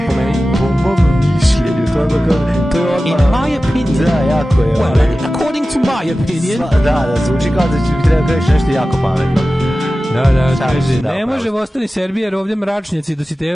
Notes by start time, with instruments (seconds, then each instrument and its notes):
Already playing: fm electric piano D3 F3 G3 A#3 C4, tenor saxophone A#3
0.09 slap bass C2, clean electric guitar C4 F4 G4 A4, closed hi-hat, cabasa
0.32 fm electric piano D3 F3 G3 A#3 C4, closed hi-hat, cabasa
0.54 tenor saxophone F4, snare, closed hi-hat, cabasa
0.78 closed hi-hat
0.97 slap bass A#1, fm electric piano D3 F3 G3 A#3 C4, kick, closed hi-hat, cabasa
1.22 slap bass G1, closed hi-hat, cabasa
1.42 slap bass C2, clean electric guitar C4 F4 G4 C5, tenor saxophone E4, kick, closed hi-hat, cabasa
1.65 fm electric piano D3 F3 G3 A#3 C4, closed hi-hat
1.86 slap bass A#1, closed hi-hat, cabasa
2.09 clean electric guitar C4 F4 G4 A#4, closed hi-hat, cabasa
2.30 tenor saxophone D4, snare, closed hi-hat, cabasa
2.53 fm electric piano C3 E3 G3 A3 C4, closed hi-hat
2.74 clean electric guitar C4 E4 G4 A4, closed hi-hat, cabasa
2.98 closed hi-hat, cabasa
3.18 slap bass A1, fm electric piano C3 E3 G3 A3 C4, tenor saxophone C4, kick, closed hi-hat, cabasa
3.43 closed hi-hat
3.63 slap bass A1, clean electric guitar C4 E4 G4 C5, closed hi-hat, cabasa
3.86 fm electric piano C3 E3 G3 A3 C4, closed hi-hat, cabasa
4.06 tenor saxophone C4, snare, closed hi-hat, cabasa
4.30 closed hi-hat
4.50 slap bass G1, fm electric piano C3 E3 G3 A3 C4, kick, closed hi-hat, cabasa
4.75 slap bass E2, closed hi-hat, cabasa
4.95 clean electric guitar C4 E4 G4 A4, tenor saxophone E4, kick, closed hi-hat, cabasa
5.18 fm electric piano C3 E3 G3 A3 C4, closed hi-hat
5.39 closed hi-hat, cabasa
5.63 clean electric guitar C4 E4 G4 A4, closed hi-hat, cabasa
5.83 snare, closed hi-hat, cabasa
6.06 fm electric piano C3 E3 G3 A3 C4, closed hi-hat
6.27 muted clean electric guitar stroke, closed hi-hat, cabasa
6.51 closed hi-hat, cabasa
6.71 slap bass A#1, fm electric piano D3 F3 G3 A3 C4, clean electric guitar C4 D4 G4 A4, tenor saxophone D4, kick, closed hi-hat, cabasa
6.96 closed hi-hat
7.15 slap bass A#1, clean electric guitar C4 D4 G4 C5, closed hi-hat, cabasa
7.39 fm electric piano D3 F3 G3 A3 C4, closed hi-hat, cabasa
7.59 tenor saxophone F4, snare, closed hi-hat, cabasa
7.84 closed hi-hat
8.03 slap bass F1, fm electric piano D3 F3 G3 A3 C4, kick, closed hi-hat, cabasa
8.28 slap bass F2, closed hi-hat, cabasa
8.48 slap bass A#1, clean electric guitar C4 D4 G4 A4, tenor saxophone G4, kick, closed hi-hat, cabasa
8.71 fm electric piano D3 F3 G3 A3 C4, closed hi-hat
8.92 slap bass F1, closed hi-hat, cabasa
9.16 clean electric guitar C4 D4 G4 A#4, closed hi-hat, cabasa
9.36 tenor saxophone A4, snare, closed hi-hat, cabasa
9.59 fm electric piano D3 F3 G3 A3 C4, closed hi-hat
9.80 clean electric guitar D4 F4 G4 A4, closed hi-hat, cabasa
10.04 closed hi-hat, cabasa
10.23 slap bass F1, fm electric piano D3 F3 G3 A3 C4, tenor saxophone F4, kick, closed hi-hat, cabasa
10.48 closed hi-hat
10.68 slap bass F1, clean electric guitar D4 F4 G4 C5, closed hi-hat, cabasa
10.92 fm electric piano D3 F3 G3 A3 C4, closed hi-hat, cabasa